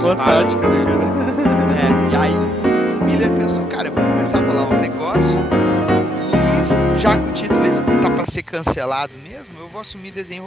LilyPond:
\new Staff \with { instrumentName = "Grand piano" } { \time 4/4 \key f \minor \tempo 4 = 203 << { r1 | r1 | r1 | \key bes \minor r1 |
r4. aes''8 ges''4 f''8 ees''8 | r1 | r1 | } \\ { r8. <g, bes d' f' a'>8. r8 <ges, bes des' ees' fes' aes'>8 r16 <ges, bes des' ees' fes' aes'>4~ <ges, bes des' ees' fes' aes'>16 | r8. <f, aes c' ees' g'>8. r8 <f, aes c' ees' g'>16 <f, aes c' ees' g'>8 r16 <f, aes c' ees' aes'>4 | r8. <bes c' ees' ges'>8. r8 <f, a c' des' ees'>8 r16 <f, a c' des' f'>4~ <f, a c' des' f'>16 | r4 r16 <bes, aes c' des' f'>8. r8 <bes, aes c' des' aes'>4 r16 <bes, aes c' des' f'>16 |
r4 r16 <ees, ges bes des' f'>8. r8 <aes, ges bes c' ees'>4 r16 <aes, ges bes c' ges'>16 | r4 r16 <des, f aes c' ees'>8. r8 <des, f aes c' ees'>4 r16 <des, f aes c' ees'>16 | r4 r16 <des aes bes ces' ees' f'>8. r8 <des aes bes ces' ees' f'>4 r8 | } >> }